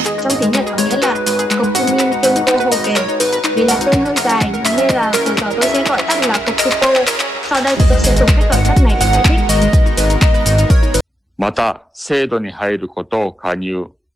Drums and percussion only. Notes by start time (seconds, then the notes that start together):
0.06 clap, closed hi-hat, shaker
0.19 shaker
0.30 open hi-hat, shaker
0.42 closed hi-hat, shaker
0.54 clap, closed hi-hat, shaker
0.67 shaker
0.78 open hi-hat, shaker
0.91 closed hi-hat, shaker
1.02 clap, closed hi-hat, shaker
1.15 shaker
1.26 open hi-hat, shaker
1.39 closed hi-hat, shaker
1.51 clap, closed hi-hat, shaker
1.64 shaker
1.75 open hi-hat, shaker
1.87 closed hi-hat, shaker
1.99 clap, closed hi-hat, shaker
2.12 shaker
2.23 open hi-hat, shaker
2.36 closed hi-hat, shaker
2.47 clap, closed hi-hat, shaker
2.61 shaker
2.72 open hi-hat, shaker
2.84 closed hi-hat, shaker
2.96 clap, closed hi-hat, shaker
3.09 shaker
3.20 open hi-hat, shaker
3.33 closed hi-hat, shaker
3.44 clap, closed hi-hat, shaker
3.57 shaker
3.68 open hi-hat, shaker
3.81 closed hi-hat, shaker
3.93 kick, clap, closed hi-hat, shaker
4.06 shaker
4.17 clap, open hi-hat, shaker
4.29 closed hi-hat, shaker
4.41 kick, clap, closed hi-hat, shaker
4.54 shaker
4.65 clap, open hi-hat, shaker
4.78 closed hi-hat, shaker
4.89 kick, clap, closed hi-hat, shaker
5.02 shaker
5.14 clap, open hi-hat, shaker
5.26 closed hi-hat, shaker
5.38 kick, clap, closed hi-hat, shaker
5.51 shaker
5.62 clap, open hi-hat, shaker
5.75 closed hi-hat, shaker
5.86 kick, clap, closed hi-hat, shaker
5.99 clap, shaker
6.10 clap, open hi-hat, shaker
6.23 clap, closed hi-hat, shaker
6.35 kick, clap, closed hi-hat, shaker
6.47 clap, shaker
6.59 clap, open hi-hat, shaker
6.71 clap, closed hi-hat, shaker
6.83 kick, clap, closed hi-hat, shaker
6.96 clap, shaker
7.07 clap, open hi-hat, shaker
7.20 clap, closed hi-hat, shaker
7.44 snare
7.56 snare
7.68 snare
7.80 kick, closed hi-hat, crash, shaker
7.93 shaker
8.04 open hi-hat, shaker
8.16 closed hi-hat, shaker
8.28 kick, clap, closed hi-hat, shaker
8.41 shaker
8.52 open hi-hat, shaker
8.65 closed hi-hat, shaker
8.76 kick, closed hi-hat, shaker
8.90 shaker
9.01 open hi-hat, shaker
9.13 closed hi-hat, shaker
9.25 kick, clap, closed hi-hat, shaker
9.38 shaker
9.49 open hi-hat, shaker
9.62 closed hi-hat, shaker
9.73 kick, closed hi-hat, shaker
9.86 shaker
9.97 open hi-hat, shaker
10.10 closed hi-hat, shaker
10.22 kick, clap, closed hi-hat, shaker
10.35 shaker
10.46 open hi-hat, shaker
10.58 closed hi-hat, shaker
10.70 kick, closed hi-hat, shaker
10.83 shaker
10.94 open hi-hat, shaker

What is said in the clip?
Trong tiếng Nhật có nghĩa là Kokumin Kenko Hoken. Vì là tên hơi dài nên là từ giờ tôi sẽ gọi tắt là Kokupo. Sau đây thì tôi sẽ dùng cách gọi tắt này để giải thích. また、制度に入ることを加入、